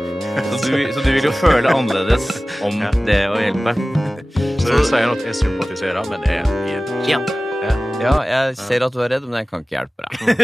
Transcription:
Already playing: baritone saxophone F2, tine electric piano C#4 D#4 G#4 A#4, alto saxophone C#5
0.21 baritone saxophone G#2, closed hi-hat
0.44 clean electric guitar C4 G#4, closed hi-hat
0.62 clean electric guitar D#4 C5, cross-stick, closed hi-hat
1.04 baritone saxophone G#2, clean electric guitar F4 C#5, kick, closed hi-hat
1.28 clean electric guitar C#4 A#4, closed hi-hat
1.44 baritone saxophone A#2, tine electric piano C#4 D#4 G#4, kick, closed hi-hat
1.49 tine electric piano A#4
1.88 closed hi-hat
2.10 baritone saxophone C3, kick, closed hi-hat
2.30 cross-stick, closed hi-hat
2.71 baritone saxophone A#2, closed hi-hat
2.93 baritone saxophone A#2, kick, closed hi-hat
3.12 kick, snare
3.35 baritone saxophone A#3
3.54 baritone saxophone A#2, high tom
3.77 baritone saxophone C3, high tom
3.95 baritone saxophone G#2, mid tom
4.35 baritone saxophone C#3, tine electric piano C#4 D#4 G#4 C5, floor tom
4.59 baritone saxophone A#2, floor tom
4.76 baritone saxophone A#2, tine electric piano C#4 D#4 G#4, kick, crash
4.80 alto saxophone C5, tine electric piano C5
5.19 alto saxophone A#4, closed hi-hat
5.42 baritone saxophone F#2, kick, closed hi-hat
5.62 cross-stick, closed hi-hat
6.03 baritone saxophone F2, alto saxophone G#4, closed hi-hat
6.26 baritone saxophone F2, kick, closed hi-hat
6.42 baritone saxophone G2, tine electric piano D#4 F4 D5, kick, closed hi-hat
6.47 alto saxophone G4, tine electric piano B4
6.68 closed hi-hat
6.87 baritone saxophone B2, cross-stick, closed hi-hat
7.09 closed hi-hat
7.27 clean electric guitar F4 C#5, cross-stick, closed hi-hat
7.52 clean electric guitar D#4 B4
7.70 baritone saxophone A2, kick, closed hi-hat
7.93 clean electric guitar B3 G4, closed hi-hat
8.09 baritone saxophone C3, tine electric piano C4 D#4 F#4, kick, closed hi-hat
8.14 tine electric piano A#4

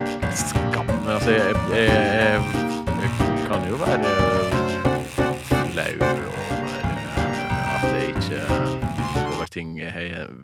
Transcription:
Already playing: upright piano A#3 D4 G4
0.06 short guiro
0.22 grand piano G1, cowbell, low conga, long guiro
0.38 grand piano D2
0.54 grand piano A#1, upright piano A#3 D4 G4, cowbell, high conga, low conga, short guiro
0.71 short guiro
0.88 grand piano D#2, accordion C5, cowbell, low conga, long guiro
1.05 accordion D5
1.21 upright piano A#3 D#4 G4, cowbell, high conga, short guiro
1.38 accordion D5, short guiro
1.54 grand piano D#2, cowbell, low conga, long guiro
1.71 grand piano A#1, accordion D#5
1.87 grand piano G2, upright piano A#3 D#4 G4, accordion G5, cowbell, high conga, low conga, short guiro
2.04 short guiro
2.20 grand piano D#2, accordion G5, cowbell, long guiro
2.38 high conga
2.53 upright piano A#3 D#4 G4, cowbell, high conga, short guiro
2.70 short guiro
2.87 grand piano D#2, cowbell, low conga, long guiro
3.04 grand piano A#1
3.19 grand piano A1, upright piano A#3 D#4 G4, cowbell, high conga, low conga, low timbale, short guiro
3.36 short guiro
3.53 grand piano D2, cowbell, long guiro
3.86 upright piano A3 D4 F#4, cowbell, high conga, short guiro
4.03 accordion D5, short guiro
4.19 grand piano D2, cowbell, low conga, long guiro
4.35 grand piano A1
4.51 grand piano F#2, upright piano A3 D4 F#4, accordion C5, cowbell, high conga, short guiro
4.68 short guiro
4.84 grand piano D2, upright piano C4 D4 F#4, accordion C5 D5 F#5, high conga, high timbale, long guiro
5.18 grand piano D2, upright piano C4 D4 F#4, accordion C5 D5 F#5, high conga, high timbale, long guiro
5.51 grand piano D2, upright piano C4 D4 F#4, accordion C5 D5 F#5, high conga, high timbale, long guiro
6.01 grand piano D2, upright piano C4 D4 F#4, accordion C5 D5 F#5, high conga, high timbale, long guiro
6.17 grand piano G1, long guiro
6.34 grand piano G1
6.40 accordion A#5
6.50 upright piano A#3 D4 G4, accordion F5, high conga, short guiro
6.61 accordion A#5
6.67 short guiro
6.73 accordion A#5
6.83 grand piano D2, accordion F5, low conga, long guiro
6.95 accordion A#5
7.05 accordion A#5
7.16 grand piano G1, upright piano A#3 D4 G4, accordion F5, high conga, low conga, short guiro
7.26 accordion A#5
7.33 short guiro
7.38 accordion G5
7.50 grand piano C2, low conga, long guiro
7.66 grand piano C2
7.83 upright piano C4 D#4 G4, high conga, short guiro
7.99 short guiro
8.15 grand piano G2, low conga, long guiro
8.49 grand piano C2, upright piano C4 D#4 G4, high conga, low conga, short guiro
8.66 short guiro
8.82 grand piano D2, low conga, long guiro
8.98 grand piano D2, high conga
9.03 accordion C6
9.14 upright piano D4 F#4 A4, accordion F#5, high conga, short guiro
9.25 accordion C6
9.32 short guiro
9.37 accordion C6

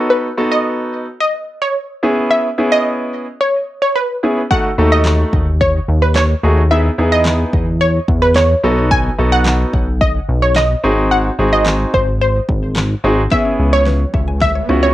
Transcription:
Already playing: grand piano B3 D#4 F#4 A4
0.10 synth pluck B4
0.38 grand piano B3 D#4 F#4 A4
0.52 synth pluck D#5
1.20 synth pluck D#5
1.62 synth pluck C#5
2.03 grand piano B3 C#4 E4 G#4
2.31 synth pluck E5
2.58 grand piano B3 C#4 E4 G#4
2.72 synth pluck D#5
3.41 synth pluck C#5
3.82 synth pluck C#5
3.96 synth pluck B4
4.23 grand piano B3 C#4 E4 G#4
4.51 grand piano A3 D#4 F#4 A4, synth pluck F#5, kick
4.78 analog synth bass D#2, grand piano A3 D#4 F#4 A4
4.92 synth pluck D#5
5.05 snare, clap
5.33 analog synth bass D#2, kick
5.61 synth pluck C#5, kick
5.88 analog synth bass D#2
6.02 synth pluck B4
6.15 synth pluck C#5, snare, clap
6.43 analog synth bass D#2, grand piano A3 D#4 F#4 G#4
6.71 grand piano B3 D#4 E4 G#4, synth pluck E5
6.98 analog synth bass E2, grand piano B3 D#4 E4 G#4
7.12 synth pluck D#5
7.25 snare, clap
7.53 analog synth bass E2, kick
7.81 synth pluck C#5
8.08 analog synth bass E2, kick
8.22 synth pluck B4
8.35 synth pluck C#5, snare, clap
8.63 analog synth bass B1, grand piano B3 D#4 F#4 A4
8.91 synth pluck G#5, kick
9.18 analog synth bass B1, grand piano B3 D#4 F#4 A4
9.32 synth pluck F#5
9.45 snare, clap
9.73 analog synth bass B1, kick
10.01 synth pluck D#5, kick
10.29 analog synth bass B1
10.42 synth pluck C#5
10.56 synth pluck D#5, snare, clap
10.84 analog synth bass G#1, grand piano C4 D#4 F#4 G#4
11.11 synth pluck F#5
11.39 analog synth bass G#1, grand piano C4 D#4 F#4 G#4
11.53 synth pluck D#5
11.66 snare, clap
11.94 analog synth bass G#1, synth pluck C5, kick
12.21 synth pluck C5
12.49 analog synth bass G#1, kick
12.76 snare, clap
13.04 analog synth bass G#1, grand piano C4 D#4 F#4 G#4
13.31 grand piano B3 C#4 E4 G#4, synth arpeggio sound B3, synth pluck E5, kick, snare, riser
13.45 synth arpeggio sound C#4
13.59 analog synth bass C#2
13.73 synth pluck C#5
13.86 synth arpeggio sound B4, snare
14.14 analog synth bass C#2, synth arpeggio sound E5, kick
14.28 synth arpeggio sound G#5
14.42 synth arpeggio sound E5, synth pluck E5, kick, snare
14.55 synth arpeggio sound C#5
14.69 analog synth bass C#2, grand piano B3 C#4 E4 F#4, synth arpeggio sound B4
14.83 synth pluck C#5

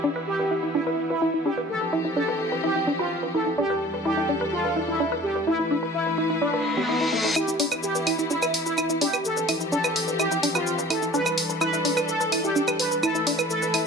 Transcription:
Already playing: string section E3 B3 E4
0.04 synth arpeggio sound D4
0.16 synth arpeggio sound B4
0.27 analog polysynth G4
0.39 synth arpeggio sound B4
0.51 synth arpeggio sound E4
0.63 synth arpeggio sound E4
0.74 synth arpeggio sound D4, analog polysynth E4
0.87 synth arpeggio sound B4
1.10 analog polysynth E4, synth arpeggio sound B4
1.22 synth arpeggio sound E4
1.34 synth arpeggio sound E4
1.46 synth arpeggio sound D4, analog polysynth G4
1.57 synth arpeggio sound B4
1.69 string section E3 F3 C4 G4, analog polysynth A4
1.81 synth arpeggio sound B4
1.93 synth arpeggio sound E4
2.05 synth arpeggio sound E4
2.16 synth arpeggio sound D4, analog polysynth A4
2.28 synth arpeggio sound B4
2.52 synth arpeggio sound B4
2.64 synth arpeggio sound E4, analog polysynth G4
2.76 synth arpeggio sound E4
2.87 synth arpeggio sound D4
2.99 analog polysynth F4, synth arpeggio sound B4
3.23 synth arpeggio sound B4
3.34 synth arpeggio sound E4, analog polysynth A4
3.46 synth arpeggio sound E4
3.58 string section E2 G3 D4 A4, synth arpeggio sound D4, analog polysynth G4
3.70 synth arpeggio sound B4
3.94 synth arpeggio sound B4
4.05 synth arpeggio sound E4, analog polysynth G4
4.17 synth arpeggio sound E4
4.29 synth arpeggio sound D4
4.41 synth arpeggio sound B4
4.53 analog polysynth F4
4.65 synth arpeggio sound B4
4.76 synth arpeggio sound E4
4.88 analog polysynth E4, synth arpeggio sound E4
5.00 synth arpeggio sound D4
5.12 synth arpeggio sound B4
5.23 analog polysynth G4
5.35 synth arpeggio sound B4
5.47 string section E3 A3 E4 B4, analog polysynth E4, synth arpeggio sound E4
5.59 synth arpeggio sound E4
5.71 synth arpeggio sound D4
5.83 synth arpeggio sound B4
5.94 analog polysynth E4
6.06 synth arpeggio sound B4
6.18 synth arpeggio sound E4
6.30 synth arpeggio sound E4
6.42 analog polysynth D4, synth arpeggio sound D4, reverse cymbal
6.54 synth arpeggio sound B4
6.77 analog polysynth B3, synth arpeggio sound G4
6.89 synth arpeggio sound E4
7.01 synth arpeggio sound E4
7.12 analog polysynth A3, synth arpeggio sound E4
7.24 synth arpeggio sound E4
7.36 string section E3 B3 E4, synth arpeggio sound E4, analog polysynth G4, claves, shaker
7.48 synth arpeggio sound E4, shaker
7.60 synth arpeggio sound D4, open hi-hat
7.72 synth arpeggio sound B4, claves, shaker
7.83 analog polysynth G4, shaker
7.95 synth arpeggio sound B4, shaker
8.07 synth arpeggio sound E4, open hi-hat, claves
8.19 synth arpeggio sound E4, shaker
8.30 synth arpeggio sound D4, analog polysynth E4, shaker
8.42 synth arpeggio sound B4, claves, shaker
8.54 open hi-hat
8.66 analog polysynth E4, synth arpeggio sound B4, shaker
8.78 synth arpeggio sound E4, claves, shaker
8.90 synth arpeggio sound E4, shaker
9.01 synth arpeggio sound D4, analog polysynth G4, open hi-hat
9.13 synth arpeggio sound B4, claves, shaker
9.25 string section E3 F3 C4 G4, analog polysynth A4, shaker
9.37 synth arpeggio sound B4, shaker
9.49 synth arpeggio sound E4, open hi-hat, claves
9.61 synth arpeggio sound E4, shaker
9.72 synth arpeggio sound D4, analog polysynth A4, shaker
9.84 synth arpeggio sound B4, claves, shaker
9.96 open hi-hat
10.08 synth arpeggio sound B4, shaker
10.19 synth arpeggio sound E4, analog polysynth G4, claves, shaker
10.31 synth arpeggio sound E4, shaker
10.43 synth arpeggio sound D4, open hi-hat
10.55 analog polysynth F4, synth arpeggio sound B4, claves, shaker
10.67 shaker
10.79 synth arpeggio sound B4, shaker
10.90 synth arpeggio sound E4, analog polysynth A4, open hi-hat, claves
11.02 synth arpeggio sound E4, shaker
11.14 string section G3 D4 A4, synth arpeggio sound D4, analog polysynth B4, shaker
11.26 synth arpeggio sound B4, claves, shaker
11.38 open hi-hat
11.49 synth arpeggio sound B4, shaker
11.61 synth arpeggio sound E4, analog polysynth B4, claves, shaker
11.73 synth arpeggio sound E4, shaker
11.85 synth arpeggio sound D4, open hi-hat
11.97 synth arpeggio sound B4, claves, shaker
12.08 analog polysynth A4, shaker
12.20 synth arpeggio sound B4, shaker
12.32 synth arpeggio sound E4, open hi-hat, claves
12.44 synth arpeggio sound E4, analog polysynth G4, shaker
12.56 synth arpeggio sound D4, shaker
12.68 synth arpeggio sound B4, claves, shaker
12.79 analog polysynth B4, open hi-hat
12.91 synth arpeggio sound B4, shaker
13.03 string section E3 A3 E4 B4, synth arpeggio sound E4, analog polysynth A4, claves, shaker
13.15 synth arpeggio sound E4, shaker
13.27 synth arpeggio sound D4, open hi-hat
13.39 synth arpeggio sound B4, claves, shaker
13.50 analog polysynth A4, shaker
13.62 synth arpeggio sound B4, shaker
13.74 synth arpeggio sound E4, open hi-hat, claves

